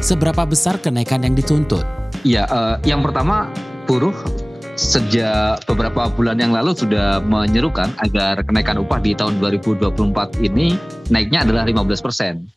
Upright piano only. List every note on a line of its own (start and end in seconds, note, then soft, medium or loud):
0.00 0.81 G#2 medium
0.00 0.81 D#3 medium
0.00 0.81 F3 medium
0.00 0.82 C4 loud
0.00 0.82 G4 medium
1.05 1.39 G#2 medium
1.05 1.39 D#3 medium
1.05 1.39 F3 medium
1.05 1.39 G3 medium
1.05 1.39 C4 loud
1.43 2.42 G#2 medium
1.43 2.42 D#3 medium
1.43 2.42 F3 medium
1.43 2.43 C4 loud
1.43 2.43 G4 medium
2.84 3.35 A#2 medium
2.84 3.35 D#3 medium
2.84 3.36 F3 medium
2.84 3.36 G3 medium
2.84 3.36 C#4 loud
3.39 4.04 A#2 medium
3.39 4.05 C#3 loud
3.39 4.05 D#3 medium
3.39 4.05 F3 medium
3.39 4.05 G3 medium
4.10 4.76 A#2 loud
4.10 4.76 D#3 medium
4.10 4.76 F3 medium
4.10 4.76 G3 medium
4.10 4.76 C#4 loud
4.81 5.29 A#2 loud
4.81 5.29 D#3 medium
4.81 5.29 F3 medium
4.81 5.30 G3 medium
4.81 5.30 C#4 loud
5.68 6.53 G#2 medium
5.68 6.53 D#3 medium
5.68 6.53 F3 medium
5.68 6.53 C4 loud
5.68 6.53 G4 medium
6.77 7.10 G#2 medium
6.77 7.10 D#3 medium
6.77 7.10 F3 medium
6.77 7.11 G3 medium
6.77 7.11 C4 loud
7.15 8.13 G#2 medium
7.15 8.14 D#3 medium
7.15 8.14 F3 medium
7.15 8.14 C4 loud
7.15 8.14 G4 medium
8.55 9.07 A#2 medium
8.55 9.07 D#3 medium
8.55 9.07 F3 medium
8.55 9.07 G3 medium
8.55 9.07 C#4 loud
9.10 9.76 A#2 medium
9.10 9.76 C#3 loud
9.10 9.76 D#3 medium
9.10 9.76 F3 medium
9.10 9.76 G3 medium
9.82 10.47 A#2 loud
9.82 10.48 D#3 medium
9.82 10.48 F3 medium
9.82 10.48 G3 medium
9.82 10.48 C#4 loud
10.52 11.00 A#2 loud
10.52 11.01 D#3 medium
10.52 11.01 F3 medium
10.52 11.01 G3 medium
10.52 11.01 C#4 loud
11.39 12.09 G#2 medium
11.39 12.09 D#3 medium
11.39 12.09 F3 medium
11.39 12.09 C4 loud
11.39 12.09 G4 medium